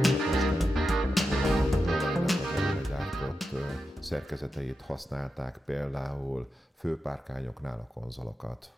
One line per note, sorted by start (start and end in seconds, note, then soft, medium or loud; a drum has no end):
0.00 0.13 C3 loud
0.00 1.40 D4 medium
0.00 1.41 D#4 medium
0.00 1.41 G4 medium
0.00 1.41 A#4 medium
0.04 muted clean electric guitar stroke soft
0.04 snare loud
0.04 closed hi-hat loud
0.04 high conga medium
0.20 0.32 D#3 medium
0.20 0.31 A#3 medium
0.20 0.31 D4 medium
0.33 0.54 C2 loud
0.33 0.49 D#3 medium
0.33 0.47 A#3 medium
0.33 0.46 D4 medium
0.33 closed hi-hat medium
0.47 muted clean electric guitar stroke soft
0.61 muted clean electric guitar stroke soft
0.61 kick loud
0.61 closed hi-hat loud
0.61 muted conga soft
0.76 0.86 D#2 medium
0.76 0.88 D#3 medium
0.76 0.88 A#3 medium
0.76 0.89 D4 medium
0.89 1.02 D#3 medium
0.89 1.02 A#3 medium
0.89 1.02 D4 medium
0.89 kick loud
0.89 closed hi-hat medium
0.89 muted conga soft
1.04 1.14 C2 medium
1.04 muted clean electric guitar stroke medium
1.17 muted clean electric guitar stroke soft
1.17 snare loud
1.17 closed hi-hat medium
1.17 high conga medium
1.31 1.42 C2 loud
1.31 1.47 D#3 medium
1.31 1.43 A#3 medium
1.31 1.45 D4 medium
1.31 high conga medium
1.44 1.56 F1 loud
1.44 1.57 A#3 medium
1.44 3.65 C4 medium
1.44 3.65 D#4 medium
1.44 1.58 D#4 medium
1.44 3.65 G4 medium
1.44 1.58 G4 medium
1.44 3.66 A#4 medium
1.44 kick medium
1.44 open hi-hat medium
1.44 high conga medium
1.60 1.70 C2 medium
1.60 muted clean electric guitar stroke medium
1.60 kick medium
1.73 1.94 F2 loud
1.73 muted clean electric guitar stroke soft
1.73 kick loud
1.73 closed hi-hat medium
1.73 muted conga medium
1.88 2.00 A#3 medium
1.88 2.00 D#4 medium
1.88 2.01 G4 medium
2.00 2.14 A#3 medium
2.00 2.14 D#4 medium
2.00 2.14 G4 medium
2.00 closed hi-hat medium
2.16 2.37 F3 loud
2.16 muted clean electric guitar stroke soft
2.16 closed hi-hat soft
2.28 muted clean electric guitar stroke soft
2.28 snare loud
2.28 closed hi-hat loud
2.28 high conga medium
2.44 2.56 A#3 soft
2.44 2.55 D#4 medium
2.44 2.55 G4 medium
2.57 2.79 G2 loud
2.57 2.73 A#3 loud
2.57 2.71 D#4 medium
2.57 2.71 G4 loud
2.57 closed hi-hat medium
2.72 muted clean electric guitar stroke soft
2.72 low conga medium
2.85 muted clean electric guitar stroke soft
2.85 kick loud
2.85 closed hi-hat medium
2.85 muted conga soft
3.00 3.10 G2 medium
3.00 3.12 A#3 medium
3.00 3.12 D#4 medium
3.00 3.13 G4 medium
3.13 3.26 A#3 medium
3.13 3.26 D#4 medium
3.13 3.26 G4 medium
3.13 kick loud
3.13 closed hi-hat medium
3.13 muted conga soft
3.13 low conga medium
3.28 3.38 F2 loud
3.41 muted clean electric guitar stroke soft
3.41 snare loud
3.41 closed hi-hat medium
3.41 high conga medium
3.56 3.68 A#3 medium
3.56 3.69 D#4 medium
3.56 3.69 G4 medium
3.56 high conga medium
3.68 3.91 D#2 loud
3.68 5.89 C4 medium
3.68 3.82 C4 medium
3.68 5.89 F4 medium
3.68 3.82 F4 medium
3.68 5.90 G4 medium
3.68 3.82 G4 medium
3.68 5.90 A#4 medium
3.68 open hi-hat medium
3.68 high conga medium
3.84 muted clean electric guitar stroke soft
3.96 4.19 D#2 loud
3.96 muted clean electric guitar stroke soft
3.96 kick loud
3.96 closed hi-hat medium
3.96 muted conga medium
4.12 4.24 C4 medium
4.12 4.24 F4 medium
4.12 4.25 G4 medium
4.25 4.38 C4 medium
4.25 4.38 F4 medium
4.25 4.38 G4 medium
4.25 closed hi-hat medium
4.40 4.62 D#3 medium
4.40 muted clean electric guitar stroke soft
4.52 muted clean electric guitar stroke soft
4.52 snare loud
4.52 closed hi-hat loud
4.52 high conga medium
4.68 4.80 C4 medium
4.68 4.80 F4 medium
4.68 4.79 G4 medium
4.81 5.03 D#2 loud
4.81 4.97 C4 medium
4.81 4.95 F4 medium
4.81 4.94 G4 medium
4.81 kick loud
4.81 open hi-hat medium
4.81 low conga medium
4.96 muted clean electric guitar stroke soft
5.09 5.20 D#3 loud
5.09 muted clean electric guitar stroke soft
5.09 kick loud
5.09 closed hi-hat medium
5.09 muted conga soft
5.23 5.34 A#2 medium
5.23 5.36 C4 medium
5.23 5.36 F4 medium
5.23 5.37 G4 medium
5.37 5.50 C4 medium
5.37 5.50 F4 medium
5.37 5.50 G4 medium
5.37 kick loud
5.37 closed hi-hat medium
5.37 muted conga soft
5.52 5.62 D#2 medium
5.52 muted clean electric guitar stroke soft
5.65 muted clean electric guitar stroke soft
5.65 snare medium
5.65 closed hi-hat medium
5.65 high conga medium
5.80 5.90 G1 medium
5.80 5.92 C4 medium
5.80 5.92 F4 medium
5.80 5.93 G4 medium
5.80 closed hi-hat soft
5.80 high conga soft
5.93 6.05 A1 loud
5.93 6.06 C4 medium
5.93 6.06 F4 medium
5.93 6.07 G4 medium
5.93 snare medium
5.93 open hi-hat medium
5.93 high conga medium
6.08 6.18 A#1 medium
6.08 muted clean electric guitar stroke soft
6.08 snare medium